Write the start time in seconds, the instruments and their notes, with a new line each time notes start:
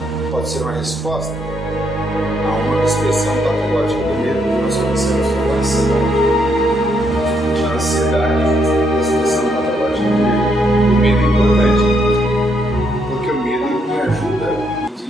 Already playing: double bass section D#2, cello section D#3, viola section A#4, violin section A#4 A#5
1.09 double bass section G#1, viola section D#3 D#4, violin section G#4 B4 C#5
2.55 cello section B4, violin section D#5
3.05 cello section A#4
3.54 cello section G#4
4.01 double bass section C#2, viola section A#3 E4, cello section E4, violin section A#4 E5
4.54 cello section F#4
5.08 cello section G#4
5.62 violin section A#4 A#5
7.12 double bass section D#2, viola section D#4, cello section G4, violin section D#5
8.08 violin section G5
8.33 violin section E5
8.56 violin section G5
9.94 double bass section B1, viola section G#3, cello section G#4, violin section B4 G#5
10.89 violin section B5
11.12 violin section C#6
11.36 cello section G#4, violin section D#6
12.27 violin section B5
12.73 double bass section C#2, cello section F#4, violin section A#5
13.62 viola section C#4 E4, violin section G#4 C#5
13.87 violin section F#5
14.08 double bass section G#1, cello section E4, violin section G#5
14.54 cello section D#4